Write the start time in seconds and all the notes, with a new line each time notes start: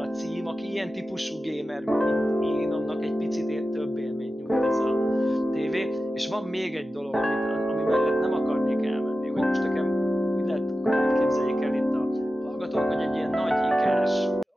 Already playing: A3 C4 E4 G4 C5
1.88 A3 D4 F4
1.92 G4 B4
2.01 C5
4.50 A3 C4 E4
4.55 G4 B4
4.63 C5
7.14 A3 C#4 E4 G4 C5
7.24 C#5
7.87 A3 C4 D4
7.92 F#4 C5
9.36 G3 C4 D4
9.41 F4 C5
10.86 A3 C4 D4
10.91 E4 C5
10.97 F#4
12.74 A3 C4 D4 F#4 C5
13.34 E5
13.51 A4 F#5
13.71 F#4 D5
13.85 G3 B3 D4
13.90 F4 B4